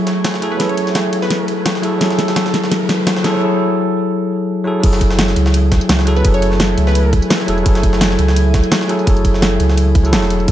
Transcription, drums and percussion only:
0.07 snare medium
0.07 closed hi-hat medium
0.07 ride medium
0.24 snare loud
0.24 snare medium
0.24 closed hi-hat medium
0.24 ride medium
0.24 tambourine soft
0.34 snare medium
0.42 closed hi-hat medium
0.42 ride medium
0.60 snare medium
0.60 closed hi-hat loud
0.60 ride medium
0.60 tambourine soft
0.69 closed hi-hat soft
0.77 closed hi-hat medium
0.77 ride medium
0.87 snare soft
0.87 tambourine medium
0.95 snare medium
0.95 snare loud
0.95 closed hi-hat medium
0.95 ride medium
0.95 tambourine soft
1.13 closed hi-hat medium
1.13 ride medium
1.22 snare soft
1.22 tambourine soft
1.30 snare medium
1.30 closed hi-hat medium
1.30 ride medium
1.30 tambourine medium
1.48 closed hi-hat medium
1.48 ride medium
1.66 snare loud
1.66 snare medium
1.66 closed hi-hat loud
1.66 ride medium
1.66 tambourine soft
1.75 snare soft
1.83 closed hi-hat medium
1.83 ride medium
2.01 snare medium
2.01 closed hi-hat medium
2.01 ride medium
2.01 tambourine soft
2.10 snare soft
2.10 closed hi-hat soft
2.19 snare medium
2.19 closed hi-hat medium
2.19 ride medium
2.28 snare medium
2.28 tambourine medium
2.36 snare medium
2.36 snare loud
2.36 closed hi-hat medium
2.36 ride medium
2.36 tambourine soft
2.46 snare medium
2.54 snare medium
2.54 closed hi-hat medium
2.54 ride medium
2.63 snare medium
2.63 tambourine soft
2.72 snare medium
2.72 closed hi-hat loud
2.72 ride medium
2.72 tambourine soft
2.89 snare medium
2.89 closed hi-hat medium
2.89 ride medium
3.07 snare medium
3.07 snare loud
3.07 closed hi-hat medium
3.07 ride medium
3.07 tambourine soft
3.16 snare medium
3.24 snare medium
3.24 closed hi-hat medium
3.24 ride medium
4.83 kick loud
4.83 closed hi-hat loud
4.83 crash loud
4.83 ride medium
4.83 tambourine medium
4.93 snare medium
4.93 closed hi-hat soft
4.93 tambourine soft
5.01 kick medium
5.01 closed hi-hat medium
5.01 ride medium
5.11 snare medium
5.19 snare loud
5.19 closed hi-hat medium
5.19 ride medium
5.19 tambourine medium
5.28 snare medium
5.36 closed hi-hat medium
5.36 ride medium
5.46 snare medium
5.54 closed hi-hat loud
5.54 ride medium
5.54 tambourine medium
5.72 kick loud
5.72 snare medium
5.72 closed hi-hat medium
5.72 ride medium
5.81 tambourine medium
5.89 snare loud
5.89 closed hi-hat loud
5.89 ride medium
5.89 tambourine medium
5.99 snare medium
6.07 closed hi-hat medium
6.07 ride medium
6.16 tambourine soft
6.25 kick loud
6.25 closed hi-hat loud
6.25 ride medium
6.25 tambourine soft
6.34 closed hi-hat soft
6.34 tambourine soft
6.42 closed hi-hat medium
6.42 ride medium
6.52 snare soft
6.60 snare loud
6.60 closed hi-hat medium
6.60 ride medium
6.60 tambourine soft
6.78 closed hi-hat medium
6.78 ride medium
6.87 snare soft
6.95 closed hi-hat loud
6.95 ride medium
6.95 tambourine medium
7.13 kick loud
7.13 closed hi-hat medium
7.13 ride medium
7.22 tambourine medium
7.30 snare loud
7.30 closed hi-hat loud
7.30 ride medium
7.30 tambourine medium
7.40 snare medium
7.48 closed hi-hat medium
7.48 ride medium
7.58 tambourine soft
7.66 kick loud
7.66 closed hi-hat loud
7.66 ride medium
7.66 tambourine medium
7.75 snare medium
7.75 closed hi-hat soft
7.75 tambourine soft
7.83 kick medium
7.83 closed hi-hat medium
7.83 ride medium
7.93 snare medium
8.01 snare loud
8.01 closed hi-hat medium
8.01 ride medium
8.01 tambourine soft
8.11 snare medium
8.19 closed hi-hat medium
8.19 ride medium
8.28 snare medium
8.36 closed hi-hat loud
8.36 ride medium
8.36 tambourine soft
8.54 kick loud
8.54 snare medium
8.54 closed hi-hat medium
8.54 ride medium
8.64 tambourine medium
8.72 snare loud
8.72 closed hi-hat medium
8.72 ride medium
8.72 tambourine soft
8.81 snare medium
8.89 closed hi-hat medium
8.89 ride medium
8.99 tambourine soft
9.07 kick loud
9.07 closed hi-hat medium
9.07 ride medium
9.07 tambourine soft
9.17 closed hi-hat soft
9.17 tambourine soft
9.25 kick medium
9.25 closed hi-hat medium
9.25 ride medium
9.25 tambourine soft
9.34 snare soft
9.42 snare loud
9.42 closed hi-hat medium
9.42 ride medium
9.42 tambourine soft
9.60 closed hi-hat medium
9.60 ride medium
9.69 snare soft
9.77 closed hi-hat medium
9.77 ride medium
9.77 tambourine soft
9.95 kick loud
9.95 closed hi-hat medium
9.95 ride medium
10.05 tambourine medium
10.13 snare loud
10.13 closed hi-hat medium
10.13 ride medium
10.13 tambourine soft
10.22 snare medium
10.30 closed hi-hat medium
10.30 ride medium
10.40 tambourine soft
10.48 kick loud
10.48 closed hi-hat medium
10.48 ride medium
10.48 tambourine soft

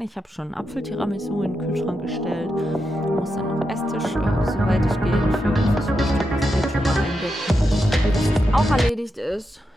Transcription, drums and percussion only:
0.59 kick loud
0.81 open hi-hat loud
0.91 closed hi-hat medium
1.02 kick loud
1.02 closed hi-hat medium
1.24 open hi-hat loud
1.35 closed hi-hat medium
1.45 kick loud
1.45 closed hi-hat medium
1.67 open hi-hat medium
1.78 closed hi-hat medium
1.89 kick loud
1.89 closed hi-hat medium
2.10 open hi-hat loud
2.21 closed hi-hat medium
2.32 kick loud
2.32 closed hi-hat medium
2.53 open hi-hat loud
2.64 closed hi-hat medium
2.75 kick loud
2.75 closed hi-hat medium
2.97 open hi-hat loud
3.07 open hi-hat medium
3.18 kick loud
3.18 closed hi-hat medium
3.40 open hi-hat loud
3.51 closed hi-hat medium
3.61 kick loud
3.61 closed hi-hat medium
3.83 open hi-hat loud
3.94 closed hi-hat medium
4.05 kick loud
4.05 closed hi-hat medium
4.26 open hi-hat loud
4.37 closed hi-hat medium
4.48 kick loud
4.48 closed hi-hat medium
4.69 open hi-hat loud
4.80 closed hi-hat medium
4.91 kick loud
4.91 closed hi-hat medium
5.12 open hi-hat loud
5.23 closed hi-hat medium
5.34 kick loud
5.34 closed hi-hat medium
5.56 open hi-hat loud
5.66 closed hi-hat medium
5.77 kick loud
5.77 closed hi-hat medium
5.99 open hi-hat loud
6.09 closed hi-hat medium
6.20 kick loud
6.20 closed hi-hat medium
6.42 open hi-hat loud
6.53 open hi-hat medium
6.63 kick loud
6.63 closed hi-hat medium
6.85 open hi-hat loud
6.96 closed hi-hat medium
7.50 kick loud
7.50 closed hi-hat medium
7.50 crash medium
7.71 open hi-hat loud
7.82 closed hi-hat medium
7.93 kick loud
7.93 clap loud
7.93 closed hi-hat medium
8.14 open hi-hat loud
8.25 closed hi-hat medium
8.36 kick loud
8.36 closed hi-hat medium
8.58 open hi-hat loud
8.68 closed hi-hat medium
8.79 kick loud
8.79 clap loud
8.79 closed hi-hat medium

